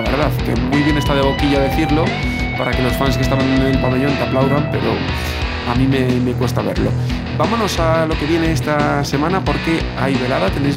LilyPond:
<<
  \new Staff \with { instrumentName = "Lead electric guitar" } { \time 4/4 \key b \phrygian \tempo 4 = 89 r4 b''4 g''8 g''8 fis''8. fis''16 | e''2. r4 | r1 | r1 | }
  \new Staff \with { instrumentName = "Distorted electric guitar" } { \clef bass \time 4/4 \key b \phrygian <e, b,>16 <e, b,>16 <e, b,>16 <e, b,>16 <f, c>16 <e, b,>16 <e, b,>16 <e, b,>16 <e, b,>16 <e, b,>16 <e, b,>16 <e, b,>16 <g, d>16 <e, b,>16 <e, b,>16 r16 | <e, b,>16 <e, b,>16 <e, b,>16 <e, b,>16 <f, c>16 <e, b,>16 <e, b,>16 <e, b,>16 <e, b,>16 <e, b,>16 <e, b,>16 <e, b,>16 <f, c f>8 <b, fis b>8 | <e, b, e>8 <e, b,>16 <e, b,>16 <e, b,>8 <e, b,>16 <e, b,>16 <e, b,>8 <e, b,>16 <e, b,>16 <e, b, e>8 <e, b,>16 <e, b,>16 | <e, b, e>8 <e, b,>16 <e, b,>16 <e, b,>8 <e, b,>16 <e, b,>16 <b, fis b>8 <b, fis>16 <b, fis>16 <ais, eis ais>8 <ais, eis>16 <ais, eis>16 | }
  \new Staff \with { instrumentName = "Distorted electric guitar" } { \clef bass \time 4/4 \key b \phrygian <e, b,>16 <e, b,>16 <e, b,>16 <e, b,>16 <f, c>16 <e, b,>16 <e, b,>16 <e, b,>16 <e, b,>16 <e, b,>16 <e, b,>16 <e, b,>16 <g, d>16 <e, b,>16 <e, b,>16 r16 | <e, b,>16 <e, b,>16 <e, b,>16 <e, b,>16 <f, c>16 <e, b,>16 <e, b,>16 <e, b,>16 <e, b,>16 <e, b,>16 <e, b,>16 <e, b,>16 <f, c f>8 <b, fis b>8 | <e, b, e>8 <e, b,>16 <e, b,>16 <e, b,>8 <e, b,>16 <e, b,>16 <e, b,>8 <e, b,>16 <e, b,>16 <e, b, e>8 <e, b,>16 <e, b,>16 | <e, b, e>8 <e, b,>16 <e, b,>16 <e, b,>8 <e, b,>16 <e, b,>16 <b, fis b>8 <b, fis>16 <b, fis>16 <ais, eis ais>8 <ais, eis>16 <ais, eis>16 | }
  \new Staff \with { instrumentName = "Distorted electric guitar" } { \clef bass \time 4/4 \key b \phrygian <e, b,>16 <e, b,>16 <e, b,>16 <e, b,>16 <f, c>16 <e, b,>16 <e, b,>16 <e, b,>16 <e, b,>16 <e, b,>16 <e, b,>16 <e, b,>16 <g, d>16 <e, b,>16 <e, b,>16 r16 | <e, b,>16 <e, b,>16 <e, b,>16 <e, b,>16 <f, c>16 <e, b,>16 <e, b,>16 <e, b,>16 <e, b,>16 <e, b,>16 <e, b,>16 <e, b,>16 <f, c f>8 <b, fis b>8 | r1 | r1 | }
  \new Staff \with { instrumentName = "Picked electric bass" } { \clef bass \time 4/4 \key b \phrygian e,,16 e,,16 e,,16 e,,16 f,,16 e,,16 e,,16 e,,16 e,,16 e,,16 e,,16 e,,16 g,,16 e,,16 e,,16 r16 | e,,16 e,,16 e,,16 e,,16 f,,16 e,,16 e,,16 e,,16 e,,16 e,,16 e,,16 e,,16 f,,8 b,,8 | e,,8 e,,8 e,,4 e,,8 e,,8 e,,4 | e,,4 b,,8 d,8 b,,8 b,,8 ais,,8 eis,,8 | }
  \new DrumStaff \with { instrumentName = "Drums" } \drummode { \time 4/4 <cymc bd>16 bd16 bd16 bd16 <cymc sn>16 bd16 bd16 bd16 <cymc bd>16 bd16 bd16 bd16 <cymc sn>16 bd16 bd8 | <cymc bd>16 bd16 bd16 bd16 <cymc sn>16 bd16 bd8 sn8 tommh16 tommh16 toml8 tomfh16 tomfh16 | <hho bd>8 bd8 <hho sn>4 <hho bd>8 bd8 <hho sn>8 bd8 | <hho bd>8 bd8 <hho sn>4 <hho bd>8 bd8 <hho sn>8 bd8 | }
>>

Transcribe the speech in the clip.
verdad, que muy bien está de boquilla decirlo para que los fans que estaban en el pabellón te aplaudan, pero a mí me, me, cuesta verlo. Vámonos a lo que viene esta semana porque hay velada, tenéis